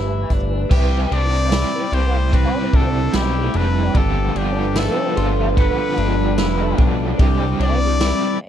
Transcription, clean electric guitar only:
0, 0, Header, 1, 2, 480
1, 0, Start_track
1, 0, Key_signature, 0, "major"
1, 0, Tempo, 810811
1, 419, Time_signature, 4, 2, 24, 8
1, 4983, End_track
2, 0, Start_track
2, 0, Title_t, "Clean electric guitar"
2, 0, Program_c, 0, 27
2, 0, Note_on_c, 0, 64, 71
2, 178, Note_off_c, 0, 64, 0
2, 179, Note_on_c, 0, 62, 64
2, 419, Note_off_c, 0, 62, 0
2, 422, Note_on_c, 0, 67, 101
2, 660, Note_off_c, 0, 67, 0
2, 660, Note_on_c, 0, 62, 79
2, 899, Note_off_c, 0, 62, 0
2, 903, Note_on_c, 0, 64, 72
2, 1137, Note_off_c, 0, 64, 0
2, 1139, Note_on_c, 0, 67, 75
2, 1378, Note_on_c, 0, 60, 88
2, 1379, Note_off_c, 0, 67, 0
2, 1618, Note_off_c, 0, 60, 0
2, 1621, Note_on_c, 0, 62, 84
2, 1859, Note_on_c, 0, 64, 92
2, 1860, Note_off_c, 0, 62, 0
2, 2097, Note_on_c, 0, 62, 76
2, 2099, Note_off_c, 0, 64, 0
2, 2337, Note_on_c, 0, 67, 105
2, 2338, Note_off_c, 0, 62, 0
2, 2578, Note_off_c, 0, 67, 0
2, 2578, Note_on_c, 0, 62, 80
2, 2817, Note_on_c, 0, 64, 78
2, 2818, Note_off_c, 0, 62, 0
2, 3056, Note_off_c, 0, 64, 0
2, 3059, Note_on_c, 0, 65, 78
2, 3297, Note_on_c, 0, 59, 83
2, 3299, Note_off_c, 0, 65, 0
2, 3533, Note_off_c, 0, 59, 0
2, 3535, Note_on_c, 0, 62, 84
2, 3777, Note_off_c, 0, 62, 0
2, 3777, Note_on_c, 0, 64, 88
2, 4015, Note_on_c, 0, 62, 80
2, 4018, Note_off_c, 0, 64, 0
2, 4257, Note_off_c, 0, 62, 0
2, 4259, Note_on_c, 0, 67, 99
2, 4498, Note_on_c, 0, 62, 89
2, 4499, Note_off_c, 0, 67, 0
2, 4738, Note_off_c, 0, 62, 0
2, 4740, Note_on_c, 0, 64, 82
2, 4975, Note_off_c, 0, 64, 0
2, 4983, End_track
0, 0, End_of_file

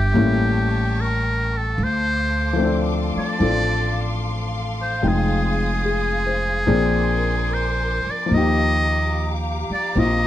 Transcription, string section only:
0, 0, Header, 1, 2, 480
1, 0, Start_track
1, 0, Tempo, 817439
1, 1040, Time_signature, 4, 2, 24, 8
1, 6029, End_track
2, 0, Start_track
2, 0, Title_t, "String section"
2, 0, Program_c, 0, 48
2, 0, Note_on_c, 0, 76, 53
2, 0, Note_on_c, 0, 79, 58
2, 0, Note_on_c, 0, 86, 67
2, 67, Note_off_c, 0, 79, 0
2, 74, Note_off_c, 0, 86, 0
2, 74, Note_on_c, 0, 79, 59
2, 76, Note_off_c, 0, 76, 0
2, 76, Note_on_c, 0, 85, 67
2, 81, Note_on_c, 0, 81, 57
2, 1026, Note_off_c, 0, 79, 0
2, 1027, Note_off_c, 0, 85, 0
2, 1030, Note_off_c, 0, 81, 0
2, 1033, Note_on_c, 0, 69, 68
2, 1035, Note_on_c, 0, 86, 75
2, 1037, Note_on_c, 0, 77, 64
2, 1037, Note_on_c, 0, 84, 57
2, 2930, Note_off_c, 0, 69, 0
2, 2931, Note_off_c, 0, 86, 0
2, 2943, Note_on_c, 0, 87, 68
2, 2945, Note_on_c, 0, 68, 60
2, 3888, Note_off_c, 0, 77, 0
2, 3888, Note_off_c, 0, 84, 0
2, 3899, Note_off_c, 0, 87, 0
2, 3900, Note_off_c, 0, 68, 0
2, 3904, Note_on_c, 0, 70, 63
2, 3904, Note_on_c, 0, 86, 69
2, 3905, Note_on_c, 0, 80, 58
2, 3910, Note_on_c, 0, 84, 59
2, 4864, Note_off_c, 0, 70, 0
2, 4865, Note_off_c, 0, 80, 0
2, 4867, Note_off_c, 0, 84, 0
2, 4873, Note_on_c, 0, 77, 59
2, 4873, Note_on_c, 0, 82, 64
2, 4875, Note_on_c, 0, 67, 63
2, 6029, Note_off_c, 0, 67, 0
2, 6029, Note_off_c, 0, 77, 0
2, 6029, Note_off_c, 0, 82, 0
2, 6029, Note_off_c, 0, 86, 0
2, 6029, End_track
0, 0, End_of_file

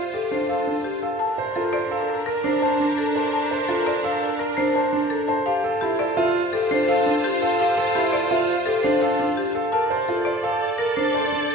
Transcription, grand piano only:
0, 0, Header, 1, 2, 480
1, 0, Start_track
1, 0, Key_signature, -1, "minor"
1, 0, Tempo, 355030
1, 1631, Time_signature, 6, 2, 24, 8
1, 15613, End_track
2, 0, Start_track
2, 0, Title_t, "Grand piano"
2, 0, Program_c, 0, 0
2, 189, Note_on_c, 0, 67, 58
2, 425, Note_on_c, 0, 62, 65
2, 502, Note_off_c, 0, 67, 0
2, 670, Note_on_c, 0, 69, 56
2, 740, Note_off_c, 0, 62, 0
2, 910, Note_on_c, 0, 62, 54
2, 982, Note_off_c, 0, 69, 0
2, 1222, Note_off_c, 0, 62, 0
2, 1388, Note_on_c, 0, 69, 61
2, 1701, Note_off_c, 0, 69, 0
2, 1869, Note_on_c, 0, 72, 72
2, 2108, Note_on_c, 0, 65, 63
2, 2182, Note_off_c, 0, 72, 0
2, 2345, Note_on_c, 0, 72, 64
2, 2422, Note_off_c, 0, 65, 0
2, 2586, Note_on_c, 0, 69, 76
2, 2660, Note_off_c, 0, 72, 0
2, 2901, Note_off_c, 0, 69, 0
2, 3066, Note_on_c, 0, 70, 62
2, 3301, Note_on_c, 0, 62, 79
2, 3381, Note_off_c, 0, 70, 0
2, 3544, Note_on_c, 0, 72, 62
2, 3619, Note_off_c, 0, 62, 0
2, 3785, Note_on_c, 0, 62, 65
2, 3860, Note_off_c, 0, 72, 0
2, 4100, Note_off_c, 0, 62, 0
2, 4268, Note_on_c, 0, 72, 63
2, 4581, Note_off_c, 0, 72, 0
2, 4748, Note_on_c, 0, 72, 79
2, 4984, Note_on_c, 0, 65, 62
2, 5061, Note_off_c, 0, 72, 0
2, 5228, Note_on_c, 0, 72, 64
2, 5300, Note_off_c, 0, 65, 0
2, 5463, Note_on_c, 0, 69, 81
2, 5541, Note_off_c, 0, 72, 0
2, 5780, Note_off_c, 0, 69, 0
2, 5941, Note_on_c, 0, 70, 66
2, 6189, Note_on_c, 0, 62, 78
2, 6259, Note_off_c, 0, 70, 0
2, 6429, Note_on_c, 0, 72, 64
2, 6502, Note_off_c, 0, 62, 0
2, 6662, Note_on_c, 0, 62, 73
2, 6742, Note_off_c, 0, 72, 0
2, 6979, Note_off_c, 0, 62, 0
2, 7145, Note_on_c, 0, 72, 74
2, 7386, Note_on_c, 0, 67, 70
2, 7460, Note_off_c, 0, 72, 0
2, 7625, Note_on_c, 0, 69, 71
2, 7701, Note_off_c, 0, 67, 0
2, 7870, Note_on_c, 0, 64, 67
2, 7940, Note_off_c, 0, 69, 0
2, 8104, Note_on_c, 0, 69, 70
2, 8182, Note_off_c, 0, 64, 0
2, 8343, Note_on_c, 0, 65, 90
2, 8420, Note_off_c, 0, 69, 0
2, 8660, Note_off_c, 0, 65, 0
2, 8829, Note_on_c, 0, 67, 67
2, 9070, Note_on_c, 0, 62, 83
2, 9142, Note_off_c, 0, 67, 0
2, 9309, Note_on_c, 0, 69, 72
2, 9382, Note_off_c, 0, 62, 0
2, 9550, Note_on_c, 0, 62, 74
2, 9622, Note_off_c, 0, 69, 0
2, 9862, Note_off_c, 0, 62, 0
2, 10033, Note_on_c, 0, 69, 78
2, 10273, Note_on_c, 0, 67, 73
2, 10343, Note_off_c, 0, 69, 0
2, 10512, Note_on_c, 0, 69, 82
2, 10583, Note_off_c, 0, 67, 0
2, 10753, Note_on_c, 0, 64, 74
2, 10823, Note_off_c, 0, 69, 0
2, 10994, Note_on_c, 0, 69, 70
2, 11063, Note_off_c, 0, 64, 0
2, 11235, Note_on_c, 0, 65, 87
2, 11304, Note_off_c, 0, 69, 0
2, 11544, Note_off_c, 0, 65, 0
2, 11717, Note_on_c, 0, 67, 68
2, 11956, Note_on_c, 0, 62, 93
2, 12025, Note_off_c, 0, 67, 0
2, 12193, Note_on_c, 0, 69, 68
2, 12264, Note_off_c, 0, 62, 0
2, 12432, Note_on_c, 0, 62, 70
2, 12503, Note_off_c, 0, 69, 0
2, 12743, Note_off_c, 0, 62, 0
2, 12913, Note_on_c, 0, 69, 67
2, 13153, Note_on_c, 0, 70, 69
2, 13223, Note_off_c, 0, 69, 0
2, 13390, Note_on_c, 0, 72, 73
2, 13463, Note_off_c, 0, 70, 0
2, 13636, Note_on_c, 0, 65, 65
2, 13702, Note_off_c, 0, 72, 0
2, 13872, Note_on_c, 0, 72, 63
2, 13944, Note_off_c, 0, 65, 0
2, 14112, Note_on_c, 0, 69, 74
2, 14183, Note_off_c, 0, 72, 0
2, 14423, Note_off_c, 0, 69, 0
2, 14588, Note_on_c, 0, 70, 63
2, 14830, Note_on_c, 0, 62, 71
2, 14902, Note_off_c, 0, 70, 0
2, 15069, Note_on_c, 0, 72, 62
2, 15142, Note_off_c, 0, 62, 0
2, 15311, Note_on_c, 0, 62, 62
2, 15382, Note_off_c, 0, 72, 0
2, 15613, Note_off_c, 0, 62, 0
2, 15613, End_track
0, 0, End_of_file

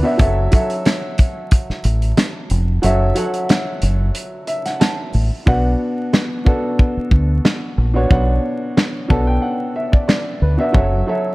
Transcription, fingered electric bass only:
0, 0, Header, 1, 3, 480
1, 0, Start_track
1, 0, Key_signature, 2, "minor"
1, 0, Tempo, 659341
1, 143, Time_signature, 4, 2, 24, 8
1, 8260, End_track
2, 0, Start_track
2, 0, Title_t, "Fingered electric bass"
2, 0, Program_c, 0, 33
2, 144, Note_on_c, 0, 30, 114
2, 340, Note_off_c, 0, 30, 0
2, 1345, Note_on_c, 0, 33, 100
2, 1541, Note_off_c, 0, 33, 0
2, 1825, Note_on_c, 0, 29, 98
2, 2021, Note_off_c, 0, 29, 0
2, 2066, Note_on_c, 0, 30, 111
2, 2262, Note_off_c, 0, 30, 0
2, 2785, Note_on_c, 0, 30, 96
2, 2981, Note_off_c, 0, 30, 0
2, 3745, Note_on_c, 0, 33, 85
2, 3851, Note_off_c, 0, 33, 0
2, 3983, Note_on_c, 0, 35, 106
2, 4180, Note_off_c, 0, 35, 0
2, 5179, Note_on_c, 0, 38, 90
2, 5378, Note_off_c, 0, 38, 0
2, 5663, Note_on_c, 0, 34, 88
2, 5860, Note_off_c, 0, 34, 0
2, 5903, Note_on_c, 0, 35, 104
2, 6100, Note_off_c, 0, 35, 0
2, 6628, Note_on_c, 0, 35, 90
2, 6823, Note_off_c, 0, 35, 0
2, 7585, Note_on_c, 0, 38, 89
2, 7691, Note_off_c, 0, 38, 0
2, 7823, Note_on_c, 0, 30, 107
2, 8020, Note_off_c, 0, 30, 0
2, 8260, End_track
3, 0, Start_track
3, 0, Title_t, "Muted fingered electric bass strokes"
3, 1235, Note_on_c, 9, 29, 50
3, 1307, Note_off_c, 9, 29, 0
3, 5075, Note_on_c, 9, 29, 45
3, 5148, Note_off_c, 9, 29, 0
3, 8260, End_track
0, 0, End_of_file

